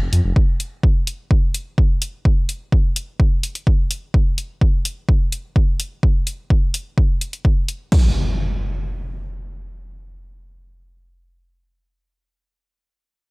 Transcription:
0.01 0.08 F1 medium
0.13 0.20 F2 loud
0.13 closed hi-hat loud
0.25 0.32 F1 medium
0.36 kick loud
0.60 closed hi-hat loud
0.83 kick loud
1.07 closed hi-hat loud
1.31 kick loud
1.54 closed hi-hat loud
1.78 kick loud
2.02 closed hi-hat loud
2.25 kick loud
2.49 closed hi-hat medium
2.72 kick loud
2.96 closed hi-hat loud
3.20 kick loud
3.43 closed hi-hat loud
3.55 closed hi-hat medium
3.67 kick loud
3.91 closed hi-hat medium
4.14 kick loud
4.38 closed hi-hat medium
4.61 kick loud
4.85 closed hi-hat loud
5.09 kick loud
5.32 closed hi-hat loud
5.56 kick loud
5.80 closed hi-hat medium
6.03 kick loud
6.27 closed hi-hat loud
6.50 kick loud
6.74 closed hi-hat loud
6.98 kick loud
7.21 closed hi-hat medium
7.33 closed hi-hat medium
7.45 kick loud
7.68 closed hi-hat medium
7.92 kick medium
7.92 crash medium
7.92 impact medium

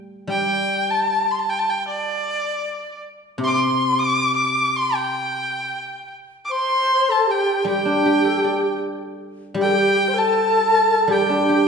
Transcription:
0.00 0.26 G3 medium
0.27 2.62 G3 medium
0.27 0.92 G5 loud
0.90 1.33 A5 medium
1.31 1.40 C6 medium
1.39 1.51 A5 medium
1.49 1.60 G5 medium
1.59 1.71 A5 medium
1.70 1.88 G5 medium
1.88 2.99 D5 medium
3.38 5.71 C3 medium
3.44 3.49 C6 loud
3.44 3.56 D6 medium
3.55 4.00 C6 medium
3.99 4.35 D6 loud
4.36 4.78 D6 medium
4.77 4.97 C6 medium
4.95 6.11 G5 medium
6.45 6.52 D6 medium
6.50 7.11 C5 medium
6.50 7.13 C6 loud
7.09 7.29 A4 medium
7.09 7.32 A5 medium
7.27 7.66 G4 medium
7.27 7.67 G5 medium
7.64 9.53 G3 medium
7.64 8.78 G4 medium
7.64 8.78 G5 medium
7.85 9.38 D4 soft
8.05 9.58 G4 soft
8.24 9.77 A4 soft
8.44 9.96 D5 soft
9.54 11.06 G3 medium
9.54 9.66 G4 medium
9.61 9.73 A4 medium
9.61 10.20 G5 loud
9.72 10.10 G4 medium
10.08 10.16 C5 medium
10.14 11.12 A4 loud
10.14 11.14 A5 medium
11.08 11.67 G3 medium
11.08 11.67 G4 medium
11.12 11.67 G5 medium
11.29 11.67 D4 soft
11.49 11.67 G4 soft

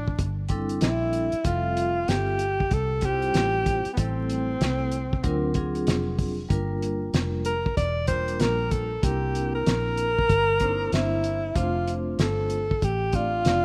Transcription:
0.00 0.16 A1 medium
0.00 0.51 D4 medium
0.08 kick medium
0.19 0.79 G1 medium
0.19 kick medium
0.19 closed hi-hat medium
0.48 1.25 G3 medium
0.48 1.26 C4 medium
0.48 1.26 D4 medium
0.48 1.26 E4 medium
0.48 1.27 A4 medium
0.48 kick medium
0.48 closed hi-hat medium
0.69 closed hi-hat soft
0.81 1.30 A#1 medium
0.81 1.47 E4 medium
0.81 snare loud
0.81 closed hi-hat medium
1.13 closed hi-hat medium
1.32 muted fingered electric bass stroke soft
1.32 closed hi-hat soft
1.44 2.05 F1 loud
1.44 2.43 G3 medium
1.44 2.43 C4 medium
1.44 2.11 F4 medium
1.44 2.44 F4 medium
1.44 2.44 A4 medium
1.44 2.43 E5 medium
1.44 kick loud
1.44 closed hi-hat medium
1.77 closed hi-hat medium
2.08 2.68 G1 medium
2.08 2.75 G4 loud
2.08 snare loud
2.08 closed hi-hat medium
2.39 closed hi-hat medium
2.60 kick medium
2.71 3.31 C2 medium
2.71 3.06 A4 loud
2.71 kick medium
2.71 closed hi-hat medium
3.01 3.78 G3 medium
3.01 3.79 C4 medium
3.01 3.79 E4 medium
3.01 3.79 F4 medium
3.01 3.93 G4 loud
3.01 3.79 C5 medium
3.01 kick medium
3.01 closed hi-hat medium
3.22 closed hi-hat soft
3.34 3.83 A1 medium
3.34 snare medium
3.34 closed hi-hat medium
3.66 kick medium
3.66 closed hi-hat medium
3.85 muted fingered electric bass stroke soft
3.85 closed hi-hat soft
3.94 4.58 A1 medium
3.94 4.95 G3 medium
3.94 4.96 A3 medium
3.94 4.01 B3 medium
3.94 4.96 C4 medium
3.94 kick loud
3.94 closed hi-hat medium
3.98 5.88 C4 medium
3.98 4.96 E4 medium
3.98 4.97 A4 medium
4.30 closed hi-hat medium
4.61 5.21 C2 medium
4.61 snare loud
4.61 closed hi-hat medium
4.92 closed hi-hat medium
5.13 kick medium
5.23 5.84 D2 loud
5.23 5.50 F#3 medium
5.23 5.51 C4 medium
5.23 5.51 D4 medium
5.23 5.51 F4 medium
5.23 5.52 A#4 medium
5.23 kick medium
5.23 closed hi-hat medium
5.54 6.31 F#3 medium
5.54 6.31 C4 medium
5.54 6.31 D4 medium
5.54 6.32 F4 medium
5.54 6.32 G#4 medium
5.54 kick medium
5.54 closed hi-hat medium
5.75 closed hi-hat soft
5.87 6.47 F1 medium
5.87 snare loud
5.87 closed hi-hat medium
6.18 kick medium
6.18 open hi-hat medium
6.49 7.10 G1 loud
6.49 7.48 G3 medium
6.49 7.48 A#3 medium
6.49 7.49 D4 medium
6.49 7.49 F4 medium
6.49 7.49 A#4 medium
6.49 kick medium
6.49 closed hi-hat medium
6.82 closed hi-hat medium
7.13 7.73 F1 medium
7.13 snare loud
7.13 closed hi-hat medium
7.45 7.75 A#4 medium
7.45 closed hi-hat medium
7.66 kick medium
7.77 8.37 E1 loud
7.77 8.06 D5 loud
7.77 kick medium
7.77 closed hi-hat medium
8.07 8.83 G3 medium
8.07 8.84 A#3 medium
8.07 8.84 D4 medium
8.07 8.84 F4 medium
8.07 8.85 A#4 medium
8.07 8.42 C5 loud
8.07 kick medium
8.07 closed hi-hat medium
8.28 closed hi-hat soft
8.40 9.00 A#1 medium
8.40 8.73 A#4 medium
8.40 snare medium
8.40 closed hi-hat medium
8.71 9.05 A4 loud
8.71 kick medium
8.71 closed hi-hat medium
9.03 9.63 C2 medium
9.03 10.01 A#3 medium
9.03 10.01 C4 medium
9.03 10.02 D4 medium
9.03 10.02 E4 medium
9.03 9.54 G4 medium
9.03 10.02 A#4 medium
9.03 kick loud
9.03 closed hi-hat medium
9.35 closed hi-hat medium
9.55 10.89 A#4 loud
9.66 10.26 A#1 medium
9.66 snare loud
9.66 closed hi-hat medium
9.97 closed hi-hat medium
10.19 kick medium
10.29 10.89 G1 loud
10.29 kick medium
10.29 closed hi-hat medium
10.60 11.36 A#3 medium
10.60 11.36 C4 medium
10.60 11.37 D4 medium
10.60 10.69 D#4 medium
10.60 11.37 C5 medium
10.60 kick medium
10.60 closed hi-hat medium
10.68 11.40 E4 medium
10.92 11.52 G1 medium
10.92 11.58 E4 medium
10.92 snare medium
10.92 closed hi-hat medium
11.24 closed hi-hat medium
11.54 12.16 F1 loud
11.54 12.53 A3 medium
11.54 12.54 C4 medium
11.54 12.54 D4 medium
11.54 12.54 F4 medium
11.54 11.94 F4 medium
11.54 12.55 C5 medium
11.54 kick loud
11.54 closed hi-hat medium
11.88 closed hi-hat medium
12.19 12.79 G1 medium
12.19 12.85 A4 medium
12.19 snare loud
12.19 closed hi-hat medium
12.50 closed hi-hat medium
12.71 kick medium
12.82 13.42 A1 loud
12.82 13.17 G4 medium
12.82 kick medium
12.82 closed hi-hat medium
13.12 13.65 A3 medium
13.12 13.65 C4 medium
13.12 13.65 D4 medium
13.12 13.65 F4 medium
13.12 13.65 F4 loud
13.12 13.65 D5 medium
13.12 kick medium
13.12 closed hi-hat medium
13.45 13.65 F1 medium
13.45 snare medium
13.45 closed hi-hat medium

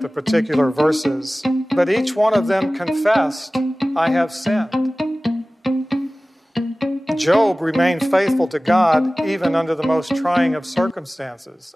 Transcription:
0.27 0.41 A3 medium
0.54 0.68 C4 medium
0.80 0.94 D#4 medium
1.05 1.19 C#4 medium
1.45 1.59 C4 medium
1.72 1.86 C#4 medium
1.97 2.11 C4 medium
2.35 2.50 A#3 medium
2.62 2.76 C#4 medium
2.88 3.02 D#4 medium
3.15 3.29 C#4 medium
3.55 3.69 C4 medium
3.82 3.96 C#4 medium
4.07 4.21 C4 medium
4.46 4.60 A3 medium
4.73 4.87 C4 medium
5.00 5.14 D#4 medium
5.25 5.39 A#3 medium
5.66 5.80 C4 medium
5.92 6.06 C#4 medium
6.57 6.71 A#3 medium
6.82 6.96 C#4 medium
7.09 7.23 D#4 medium
7.34 7.48 C#4 medium
7.75 7.89 C4 medium
8.01 8.15 C#4 medium
8.28 8.42 C4 medium
8.68 8.81 A3 medium
8.93 9.07 C4 medium
9.18 9.32 D#4 medium
9.45 9.59 C#4 medium
9.84 9.98 C4 medium
10.11 10.25 C#4 medium
10.36 10.50 C4 medium
10.77 10.91 A#3 medium

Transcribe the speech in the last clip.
the particular verses. But each one of them confessed, I have sinned. Job remained faithful to God even under the most trying of circumstances